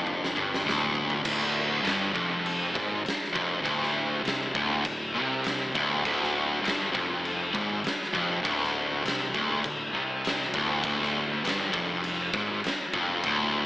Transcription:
0.00 0.31 F1 loud
0.00 0.34 F2 loud
0.07 mid tom medium
0.24 snare medium
0.35 0.64 G1 loud
0.35 0.64 G2 loud
0.35 mid tom loud
0.54 snare medium
0.65 1.21 D1 loud
0.65 1.22 D2 loud
0.69 snare medium
0.81 floor tom medium
0.95 floor tom loud
1.10 floor tom loud
1.23 1.82 D1 medium
1.23 1.82 D2 loud
1.23 kick loud
1.23 crash loud
1.23 crash medium
1.83 2.13 G1 medium
1.83 2.13 G2 loud
1.83 crash medium
1.87 snare loud
2.13 2.72 F1 loud
2.13 2.73 F2 loud
2.13 kick loud
2.46 crash medium
2.74 3.03 G#1 medium
2.74 3.04 G#2 loud
2.74 kick loud
3.05 muted distorted electric guitar stroke medium
3.05 muted picked electric bass stroke soft
3.05 snare loud
3.05 crash medium
3.24 snare soft
3.32 3.63 F1 loud
3.32 3.62 F2 medium
3.32 kick loud
3.62 4.21 D1 medium
3.62 4.23 D2 loud
3.62 kick loud
3.67 crash medium
3.83 snare soft
4.23 4.53 C2 loud
4.23 4.53 C3 loud
4.23 crash medium
4.28 snare loud
4.55 4.83 D1 loud
4.55 4.84 D2 loud
4.55 kick loud
4.85 5.13 D1 medium
4.85 5.10 D2 medium
4.85 kick medium
4.85 crash medium
5.14 5.71 C2 medium
5.14 5.74 C3 loud
5.44 snare loud
5.44 crash medium
5.74 6.03 D1 loud
5.74 6.04 D2 loud
5.74 kick loud
6.05 6.61 D1 medium
6.05 6.62 D2 loud
6.05 kick loud
6.05 crash medium
6.23 snare soft
6.62 6.92 G1 loud
6.62 6.91 G2 loud
6.62 crash medium
6.68 snare loud
6.92 7.51 F1 loud
6.92 7.53 F2 loud
6.92 kick loud
7.25 crash medium
7.54 7.83 G#1 medium
7.54 7.84 G#2 loud
7.54 kick loud
7.84 muted distorted electric guitar stroke medium
7.84 muted picked electric bass stroke soft
7.84 snare loud
7.84 crash medium
8.03 snare soft
8.13 8.43 F1 loud
8.13 8.42 F2 medium
8.13 kick loud
8.42 9.01 D1 loud
8.42 9.02 D2 loud
8.42 kick loud
8.42 crash medium
8.63 snare soft
9.04 9.33 C2 medium
9.04 9.33 C3 loud
9.04 crash medium
9.08 snare loud
9.34 9.62 D1 loud
9.34 9.63 D2 loud
9.34 kick loud
9.64 9.92 D1 medium
9.64 9.89 D2 medium
9.64 kick medium
9.64 crash medium
9.93 10.50 C2 loud
9.93 10.53 C3 loud
10.25 snare loud
10.25 crash medium
10.43 snare soft
10.54 10.82 D1 medium
10.54 10.83 D2 medium
10.54 kick loud
10.84 11.40 D1 medium
10.84 11.43 D2 loud
10.84 kick loud
10.84 crash medium
11.03 snare soft
11.43 11.71 G1 medium
11.43 11.73 G2 loud
11.43 crash medium
11.47 snare loud
11.73 12.29 F1 medium
11.73 12.32 F2 loud
11.73 kick loud
12.04 crash medium
12.33 12.61 G#1 loud
12.33 12.63 G#2 loud
12.33 kick loud
12.64 muted picked electric bass stroke soft
12.64 muted distorted electric guitar stroke medium
12.64 snare loud
12.64 crash medium
12.93 13.21 F1 loud
12.93 13.22 F2 medium
12.93 kick loud
13.23 13.65 D1 medium
13.23 13.65 D2 loud
13.23 kick loud
13.23 crash medium

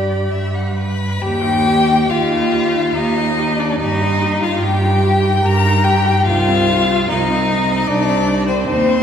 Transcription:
0.00 0.22 G2 medium
0.00 0.75 G4 medium
0.00 0.33 D5 medium
0.00 0.76 B5 soft
0.31 1.12 G2 medium
0.31 0.56 E5 medium
0.55 0.77 F#5 medium
0.77 1.23 B4 medium
0.77 1.23 B5 medium
1.21 2.00 D#2 medium
1.21 2.11 G4 medium
1.21 1.46 G4 medium
1.21 2.11 G5 loud
1.44 1.68 D#4 medium
1.66 1.90 G4 medium
1.88 2.09 D#4 medium
2.09 2.86 D#2 medium
2.09 2.97 F4 medium
2.09 2.32 G4 medium
2.09 2.97 F5 medium
2.31 2.54 D#4 medium
2.53 2.77 G4 medium
2.75 2.95 D#4 medium
2.95 3.71 D#2 medium
2.95 3.61 D#4 medium
2.95 3.19 G4 medium
2.95 3.61 D#5 medium
3.18 3.41 D#4 medium
3.39 3.61 G4 medium
3.59 3.80 D4 medium
3.59 3.80 D#4 medium
3.59 3.79 D5 medium
3.80 4.53 G2 medium
3.80 4.44 D#4 medium
3.80 4.03 G4 medium
3.80 4.41 D#5 medium
4.01 4.24 D#4 medium
4.22 4.45 G4 medium
4.43 4.63 D#4 soft
4.43 4.64 F4 medium
4.43 4.62 F5 medium
4.63 5.34 G2 medium
4.63 5.43 G4 medium
4.63 4.85 G4 medium
4.63 5.47 G5 medium
4.84 5.06 D#4 medium
5.04 5.26 G4 medium
5.25 5.44 D#4 medium
5.44 6.16 G2 medium
5.44 5.67 G4 medium
5.44 5.86 A#4 medium
5.44 5.86 A#5 loud
5.65 5.87 D#4 medium
5.84 6.27 G4 medium
5.84 6.08 G4 medium
5.84 6.25 G5 medium
6.06 6.27 D#4 medium
6.26 6.99 C2 medium
6.26 6.50 D#4 medium
6.26 7.11 F4 medium
6.26 7.07 F5 loud
6.48 6.71 C4 medium
6.70 6.92 D#4 medium
6.90 7.10 C4 medium
7.09 7.79 C2 medium
7.09 7.88 D#4 medium
7.09 7.32 D#4 medium
7.09 7.88 D#5 medium
7.31 7.52 C4 medium
7.51 7.72 D#4 medium
7.71 7.89 C4 medium
7.87 8.58 C2 medium
7.87 8.50 D4 medium
7.87 8.11 D#4 medium
7.87 8.46 D5 loud
8.10 8.30 C4 medium
8.28 8.50 D#4 medium
8.47 8.67 C4 medium
8.47 8.66 C5 medium
8.66 9.02 D#2 medium
8.66 9.02 C4 medium
8.66 8.90 D#4 medium
8.66 9.02 C5 medium
8.88 9.02 C4 medium

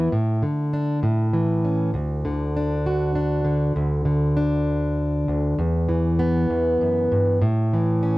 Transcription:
0.00 0.12 B3 soft
0.00 0.11 E4 soft
0.13 0.42 A2 medium
0.43 1.03 D3 soft
0.73 0.99 D4 medium
1.03 1.94 A2 medium
1.33 1.90 E3 soft
1.65 1.91 C#4 soft
1.94 3.75 D2 medium
2.25 3.44 D3 medium
2.57 3.14 D4 soft
2.86 3.73 F#4 soft
3.16 3.72 D4 soft
3.45 4.04 D3 medium
3.76 5.27 D2 medium
4.05 5.58 D3 medium
4.37 5.55 D4 medium
5.28 5.58 D2 medium
5.58 6.49 E2 medium
5.88 7.37 E3 medium
6.19 7.41 B3 medium
6.50 6.80 E2 medium
6.81 7.11 F#2 medium
7.12 7.42 G2 medium
7.41 8.17 A2 medium
7.73 8.17 E3 medium
8.03 8.17 C#4 medium

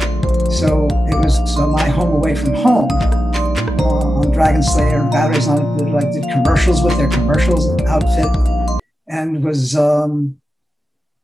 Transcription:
0.00 0.20 A#1 loud
0.00 0.86 D3 medium
0.00 0.86 F3 medium
0.00 0.88 A3 medium
0.00 0.86 F4 medium
0.00 0.20 D5 medium
0.00 0.41 C6 medium
0.00 clap loud
0.00 closed hi-hat medium
0.23 0.58 A#1 loud
0.23 0.65 C5 medium
0.23 kick medium
0.23 closed hi-hat soft
0.29 closed hi-hat medium
0.34 closed hi-hat medium
0.40 closed hi-hat medium
0.46 closed hi-hat medium
0.56 0.67 F2 loud
0.67 0.89 A#1 loud
0.67 0.86 D5 medium
0.67 kick medium
0.67 closed hi-hat medium
0.90 1.11 A#1 loud
0.90 4.42 C3 medium
0.90 4.42 G3 medium
0.90 8.80 A#3 medium
0.90 4.42 D#4 medium
0.90 1.21 F5 loud
0.90 kick loud
0.90 closed hi-hat medium
1.12 1.23 A#1 loud
1.12 1.54 D6 medium
1.12 kick loud
1.12 closed hi-hat medium
1.23 1.91 A#1 loud
1.23 1.33 D#5 medium
1.23 kick loud
1.34 1.53 F5 medium
1.34 closed hi-hat medium
1.56 1.76 D#5 medium
1.56 2.19 C6 medium
1.56 closed hi-hat medium
1.79 2.41 D5 medium
1.79 clap loud
1.79 closed hi-hat medium
1.90 2.25 A1 loud
2.01 closed hi-hat medium
2.23 2.55 A#1 loud
2.23 closed hi-hat medium
2.45 2.64 D5 medium
2.45 closed hi-hat medium
2.68 2.99 F5 loud
2.68 closed hi-hat medium
2.90 3.00 A#1 loud
2.90 3.32 D#6 medium
2.90 kick medium
2.90 closed hi-hat medium
3.01 3.58 A#1 loud
3.01 3.11 D#5 medium
3.01 kick loud
3.01 clap medium
3.12 3.31 F5 medium
3.12 cross-stick medium
3.12 closed hi-hat medium
3.34 3.76 D5 medium
3.34 3.76 C6 medium
3.34 clap medium
3.34 closed hi-hat medium
3.34 open hi-hat medium
3.45 closed hi-hat soft
3.56 3.69 A#2 loud
3.56 clap loud
3.56 closed hi-hat medium
3.68 3.78 A#1 medium
3.68 cross-stick loud
3.79 4.21 A#1 loud
3.79 4.20 C5 medium
3.79 4.00 A#5 medium
3.79 kick medium
3.79 closed hi-hat medium
3.90 closed hi-hat soft
4.01 closed hi-hat medium
4.23 4.44 A#1 loud
4.23 4.42 D5 medium
4.23 kick medium
4.23 closed hi-hat medium
4.45 4.67 A#1 loud
4.45 7.97 D3 medium
4.45 7.97 F3 medium
4.45 7.97 F4 medium
4.45 4.77 F5 loud
4.45 kick loud
4.45 closed hi-hat medium
4.67 4.78 A#1 loud
4.67 5.09 C6 medium
4.67 kick medium
4.67 closed hi-hat medium
4.78 6.08 A#2 loud
4.78 4.88 D#5 medium
4.78 kick loud
4.90 5.09 F5 medium
4.90 closed hi-hat medium
5.12 5.31 D#5 medium
5.12 5.75 A#5 medium
5.12 closed hi-hat medium
5.34 5.97 D5 medium
5.34 clap loud
5.34 closed hi-hat medium
5.57 closed hi-hat medium
5.79 closed hi-hat medium
6.01 6.20 D5 medium
6.01 closed hi-hat medium
6.23 6.54 F5 loud
6.23 closed hi-hat medium
6.45 6.56 F2 loud
6.45 6.87 D6 medium
6.45 kick loud
6.45 closed hi-hat medium
6.56 7.31 A#1 loud
6.56 6.66 D#5 medium
6.56 kick loud
6.67 6.86 F5 medium
6.67 closed hi-hat medium
6.90 7.32 D5 medium
6.90 7.53 C6 medium
6.90 clap medium
6.90 closed hi-hat medium
7.12 clap loud
7.12 closed hi-hat medium
7.34 7.69 A#1 loud
7.34 7.76 C5 medium
7.34 kick medium
7.34 closed hi-hat soft
7.40 closed hi-hat medium
7.45 closed hi-hat medium
7.51 closed hi-hat medium
7.57 closed hi-hat medium
7.68 7.78 F2 loud
7.79 8.00 A#1 loud
7.79 7.98 D5 medium
7.79 kick medium
7.79 closed hi-hat medium
8.01 8.22 A#1 loud
8.01 8.80 C3 medium
8.01 8.80 G3 medium
8.01 8.80 D#4 medium
8.01 8.32 F5 loud
8.01 kick loud
8.01 closed hi-hat medium
8.23 8.34 A#1 loud
8.23 8.65 D6 medium
8.23 kick loud
8.23 closed hi-hat medium
8.34 8.80 A#1 loud
8.34 8.44 D#5 medium
8.34 kick loud
8.46 8.65 F5 medium
8.46 closed hi-hat medium
8.68 8.80 D#5 medium
8.68 8.80 C6 medium
8.68 closed hi-hat medium

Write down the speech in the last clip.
so it was uh, my home away from home. Uh, on Dragon Slayer, batteries not included. I did commercials with their commercials outfit, and was um,